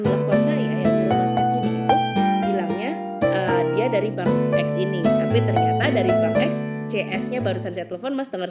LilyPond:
<<
  \new Staff \with { instrumentName = "Grand piano" } { \time 4/4 \key d \major \tempo 4 = 114 b'8 d''4 e''8 fis''8 fis''4 g''8~ | g''8 f''4. d''8 bes'4 r8 | b'8 d''4 e''4 fis''4 e''8 | d''2. r4 | }
  \new Staff \with { instrumentName = "Nylon-string guitar" } { \time 4/4 \key d \major << { <a b fis'>8 <a b fis'>4 <a d' e'>4. <a d' e'>4 | <d' f' bes'>4 <d' f' bes'>4 <bes d' e'>8 <bes d' e'>4. | <a b fis'>4. <a b fis'>4. <a b fis'>4 | <a b fis'>4. <a b fis'>4. <a b fis'>8 r8 | } \\ { d2 b,2 | g2 c2 | d2 a,2 | d2 a,2 | } >> }
>>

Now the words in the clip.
nelfon saya yang nyuruh mas ke sini itu bilangnya eh, dia dari bank X ini. Tapi ternyata dari bank X CS-nya barusan saya telepon mas dengar